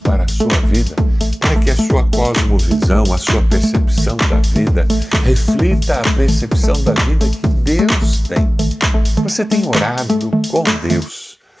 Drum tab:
HH |x-oxx-oxx-oxx-ox|x-oxx-oxx-oxx-ox|x-oxx-oxx-oxx-ox|x-oxx-oxx-oxx-ox|
CP |----x-------x---|----x-------x---|----x-------x---|----x-------x---|
T2 |----------------|----------------|--o----o----o---|-o----o----o----|
BD |o---o---o---o---|o---o---o---o---|o---o---o---o---|o---o---o---o---|

HH |x-oxx-oxx-oxx-ox|x-oxx-oxx-oxx-ox|
CP |----x-------x---|----x-------x---|
T2 |o----o----o----o|----o----o----o-|
BD |o---o---o---o---|----------------|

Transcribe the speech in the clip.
para a sua vida, para que a sua cosmovisão, a sua percepção da vida reflita a percepção da vida que Deus tem. Você tem orado com Deus